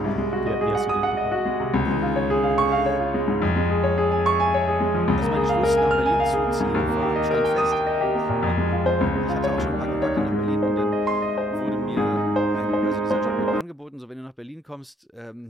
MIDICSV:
0, 0, Header, 1, 2, 480
1, 0, Start_track
1, 0, Key_signature, -5, "major"
1, 0, Tempo, 559180
1, 49, Time_signature, 3, 2, 24, 8
1, 4362, Key_signature, -4, "major"
1, 7248, Tempo, 569801
1, 8208, Tempo, 596421
1, 10128, Tempo, 567644
1, 11513, End_track
2, 0, Start_track
2, 0, Title_t, "Grand piano"
2, 0, Program_c, 0, 0
2, 0, Control_c, 0, 64, 127
2, 36, Note_on_c, 0, 36, 65
2, 66, Control_c, 0, 64, 0
2, 155, Note_on_c, 0, 56, 53
2, 219, Control_c, 0, 64, 127
2, 281, Note_on_c, 0, 66, 49
2, 355, Note_off_c, 0, 56, 0
2, 399, Note_on_c, 0, 75, 53
2, 477, Note_off_c, 0, 66, 0
2, 524, Note_on_c, 0, 68, 60
2, 597, Note_off_c, 0, 75, 0
2, 641, Note_on_c, 0, 78, 54
2, 719, Note_off_c, 0, 68, 0
2, 767, Note_on_c, 0, 87, 77
2, 838, Note_off_c, 0, 78, 0
2, 886, Note_on_c, 0, 78, 60
2, 962, Note_off_c, 0, 87, 0
2, 1005, Note_on_c, 0, 75, 59
2, 1082, Note_off_c, 0, 78, 0
2, 1129, Note_on_c, 0, 66, 51
2, 1201, Note_off_c, 0, 75, 0
2, 1250, Note_on_c, 0, 56, 53
2, 1323, Note_off_c, 0, 66, 0
2, 1372, Note_on_c, 0, 48, 54
2, 1443, Note_off_c, 0, 56, 0
2, 1451, Note_off_c, 0, 36, 0
2, 1491, Note_on_c, 0, 37, 76
2, 1492, Note_off_c, 0, 48, 0
2, 1505, Control_c, 0, 64, 0
2, 1608, Note_on_c, 0, 56, 55
2, 1618, Control_c, 0, 64, 127
2, 1734, Note_on_c, 0, 65, 53
2, 1803, Note_off_c, 0, 56, 0
2, 1853, Note_on_c, 0, 73, 58
2, 1927, Note_off_c, 0, 65, 0
2, 1976, Note_on_c, 0, 68, 67
2, 2047, Note_off_c, 0, 73, 0
2, 2091, Note_on_c, 0, 77, 53
2, 2168, Note_off_c, 0, 68, 0
2, 2214, Note_on_c, 0, 85, 82
2, 2284, Note_off_c, 0, 77, 0
2, 2334, Note_on_c, 0, 77, 65
2, 2406, Note_off_c, 0, 85, 0
2, 2455, Note_on_c, 0, 73, 59
2, 2525, Note_off_c, 0, 77, 0
2, 2571, Note_on_c, 0, 65, 54
2, 2646, Note_off_c, 0, 73, 0
2, 2697, Note_on_c, 0, 56, 56
2, 2765, Note_off_c, 0, 65, 0
2, 2815, Note_on_c, 0, 44, 61
2, 2887, Note_off_c, 0, 56, 0
2, 2899, Note_off_c, 0, 37, 0
2, 2933, Note_on_c, 0, 41, 76
2, 2934, Note_off_c, 0, 44, 0
2, 2951, Control_c, 0, 64, 0
2, 3053, Note_on_c, 0, 56, 61
2, 3095, Control_c, 0, 64, 127
2, 3174, Note_on_c, 0, 68, 53
2, 3244, Note_off_c, 0, 56, 0
2, 3292, Note_on_c, 0, 73, 62
2, 3364, Note_off_c, 0, 68, 0
2, 3414, Note_on_c, 0, 68, 69
2, 3483, Note_off_c, 0, 73, 0
2, 3533, Note_on_c, 0, 80, 60
2, 3604, Note_off_c, 0, 68, 0
2, 3657, Note_on_c, 0, 85, 89
2, 3723, Note_off_c, 0, 80, 0
2, 3775, Note_on_c, 0, 80, 74
2, 3844, Note_off_c, 0, 85, 0
2, 3900, Note_on_c, 0, 73, 67
2, 3962, Note_off_c, 0, 80, 0
2, 4013, Note_on_c, 0, 68, 57
2, 4084, Note_off_c, 0, 73, 0
2, 4124, Note_on_c, 0, 56, 57
2, 4200, Note_off_c, 0, 68, 0
2, 4243, Note_on_c, 0, 53, 61
2, 4314, Note_off_c, 0, 56, 0
2, 4328, Note_off_c, 0, 41, 0
2, 4360, Note_on_c, 0, 37, 74
2, 4362, Note_off_c, 0, 53, 0
2, 4375, Control_c, 0, 64, 0
2, 4480, Note_on_c, 0, 58, 63
2, 4503, Control_c, 0, 64, 127
2, 4595, Note_on_c, 0, 68, 57
2, 4669, Note_off_c, 0, 58, 0
2, 4715, Note_on_c, 0, 77, 60
2, 4787, Note_off_c, 0, 68, 0
2, 4836, Note_on_c, 0, 70, 69
2, 4907, Note_off_c, 0, 77, 0
2, 4953, Note_on_c, 0, 80, 60
2, 5027, Note_off_c, 0, 70, 0
2, 5072, Note_on_c, 0, 89, 79
2, 5146, Note_off_c, 0, 80, 0
2, 5199, Note_on_c, 0, 80, 69
2, 5265, Note_off_c, 0, 89, 0
2, 5321, Note_on_c, 0, 77, 66
2, 5388, Note_off_c, 0, 80, 0
2, 5438, Note_on_c, 0, 68, 53
2, 5509, Note_off_c, 0, 77, 0
2, 5553, Note_on_c, 0, 58, 53
2, 5627, Note_off_c, 0, 68, 0
2, 5670, Note_on_c, 0, 44, 59
2, 5745, Note_off_c, 0, 58, 0
2, 5758, Note_off_c, 0, 37, 0
2, 5790, Note_on_c, 0, 39, 75
2, 5792, Note_off_c, 0, 44, 0
2, 5809, Control_c, 0, 64, 0
2, 5909, Note_on_c, 0, 58, 62
2, 5945, Control_c, 0, 64, 127
2, 6026, Note_on_c, 0, 67, 50
2, 6104, Note_off_c, 0, 58, 0
2, 6143, Note_on_c, 0, 75, 63
2, 6223, Note_off_c, 0, 67, 0
2, 6272, Note_on_c, 0, 70, 66
2, 6342, Note_off_c, 0, 75, 0
2, 6389, Note_on_c, 0, 79, 57
2, 6467, Note_off_c, 0, 70, 0
2, 6506, Note_on_c, 0, 87, 81
2, 6587, Note_off_c, 0, 79, 0
2, 6626, Note_on_c, 0, 79, 64
2, 6706, Note_off_c, 0, 87, 0
2, 6752, Note_on_c, 0, 75, 60
2, 6827, Note_off_c, 0, 79, 0
2, 6875, Note_on_c, 0, 67, 58
2, 6950, Note_off_c, 0, 75, 0
2, 6994, Note_on_c, 0, 58, 51
2, 7072, Note_off_c, 0, 67, 0
2, 7117, Note_on_c, 0, 46, 57
2, 7193, Note_off_c, 0, 58, 0
2, 7210, Note_off_c, 0, 39, 0
2, 7233, Note_on_c, 0, 41, 69
2, 7242, Note_off_c, 0, 46, 0
2, 7263, Control_c, 0, 64, 0
2, 7362, Note_on_c, 0, 56, 54
2, 7420, Control_c, 0, 64, 127
2, 7480, Note_on_c, 0, 65, 49
2, 7556, Note_off_c, 0, 56, 0
2, 7598, Note_on_c, 0, 72, 72
2, 7674, Note_off_c, 0, 65, 0
2, 7704, Note_off_c, 0, 41, 0
2, 7721, Note_off_c, 0, 72, 0
2, 7724, Note_on_c, 0, 37, 69
2, 7739, Control_c, 0, 64, 0
2, 7847, Note_on_c, 0, 56, 48
2, 7868, Control_c, 0, 64, 127
2, 7962, Note_on_c, 0, 65, 49
2, 8037, Note_off_c, 0, 56, 0
2, 8085, Note_on_c, 0, 73, 67
2, 8156, Note_off_c, 0, 65, 0
2, 8192, Note_off_c, 0, 37, 0
2, 8204, Note_on_c, 0, 39, 66
2, 8207, Note_off_c, 0, 73, 0
2, 8219, Control_c, 0, 64, 0
2, 8324, Note_on_c, 0, 55, 41
2, 8360, Control_c, 0, 64, 127
2, 8445, Note_on_c, 0, 63, 44
2, 8514, Note_off_c, 0, 55, 0
2, 8562, Note_on_c, 0, 73, 62
2, 8635, Note_off_c, 0, 63, 0
2, 8667, Note_off_c, 0, 39, 0
2, 8681, Note_on_c, 0, 44, 60
2, 8682, Note_off_c, 0, 73, 0
2, 8700, Control_c, 0, 64, 0
2, 8801, Note_on_c, 0, 56, 46
2, 8852, Control_c, 0, 64, 127
2, 8925, Note_on_c, 0, 63, 43
2, 8995, Note_off_c, 0, 56, 0
2, 9046, Note_on_c, 0, 72, 47
2, 9118, Note_off_c, 0, 63, 0
2, 9165, Note_on_c, 0, 68, 51
2, 9240, Note_off_c, 0, 72, 0
2, 9287, Note_on_c, 0, 75, 47
2, 9360, Note_off_c, 0, 68, 0
2, 9405, Note_on_c, 0, 84, 66
2, 9481, Note_off_c, 0, 75, 0
2, 9526, Note_on_c, 0, 75, 55
2, 9600, Note_off_c, 0, 84, 0
2, 9650, Note_on_c, 0, 72, 48
2, 9720, Note_off_c, 0, 75, 0
2, 9773, Note_on_c, 0, 63, 44
2, 9842, Note_off_c, 0, 72, 0
2, 9891, Note_on_c, 0, 56, 39
2, 9963, Note_off_c, 0, 63, 0
2, 10007, Note_on_c, 0, 51, 43
2, 10081, Note_off_c, 0, 56, 0
2, 10094, Note_off_c, 0, 44, 0
2, 10125, Note_off_c, 0, 51, 0
2, 10129, Note_on_c, 0, 44, 64
2, 10129, Note_on_c, 0, 68, 61
2, 10142, Control_c, 0, 64, 0
2, 10266, Control_c, 0, 64, 127
2, 10294, Note_on_c, 0, 63, 57
2, 10364, Note_off_c, 0, 63, 0
2, 10376, Note_on_c, 0, 63, 46
2, 10387, Note_off_c, 0, 68, 0
2, 10458, Note_on_c, 0, 72, 71
2, 10566, Note_off_c, 0, 63, 0
2, 10615, Note_on_c, 0, 63, 59
2, 10710, Note_off_c, 0, 72, 0
2, 10723, Note_off_c, 0, 63, 0
2, 10736, Note_on_c, 0, 63, 50
2, 10774, Note_on_c, 0, 72, 56
2, 10853, Note_on_c, 0, 56, 50
2, 10916, Note_off_c, 0, 63, 0
2, 10928, Note_on_c, 0, 63, 51
2, 11026, Note_off_c, 0, 72, 0
2, 11042, Note_off_c, 0, 56, 0
2, 11089, Note_on_c, 0, 56, 56
2, 11089, Note_on_c, 0, 72, 58
2, 11183, Note_off_c, 0, 63, 0
2, 11207, Note_on_c, 0, 58, 47
2, 11251, Note_on_c, 0, 70, 47
2, 11280, Note_off_c, 0, 56, 0
2, 11326, Note_on_c, 0, 56, 51
2, 11327, Note_off_c, 0, 58, 0
2, 11344, Note_off_c, 0, 72, 0
2, 11404, Note_on_c, 0, 72, 56
2, 11409, Note_off_c, 0, 70, 0
2, 11448, Note_on_c, 0, 63, 59
2, 11513, Note_off_c, 0, 44, 0
2, 11513, Note_off_c, 0, 56, 0
2, 11513, Note_off_c, 0, 63, 0
2, 11513, Note_off_c, 0, 72, 0
2, 11513, End_track
0, 0, End_of_file